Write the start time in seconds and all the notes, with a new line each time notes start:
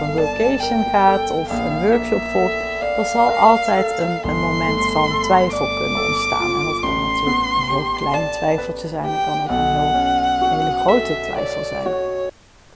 Already playing: G1 A#3 A4 F5
0.18 D5 A5
0.61 A#4 G5
1.07 A4
1.49 A#1 F5
1.92 A#3 E5
2.38 A4
2.82 D5 F5
3.29 A#4
3.76 A4
4.23 G1 C6
4.68 A3
5.10 A4
5.53 D5 D6
5.96 A4
6.40 F4
6.83 A1 C6
7.27 B3
7.70 G4
8.14 D5 A5
8.58 B4
9.04 G4 G5
9.49 B1 F#5
9.94 C#4
10.42 F#4
10.88 A4 E5
11.37 C#5 D5
11.86 F#4 C#5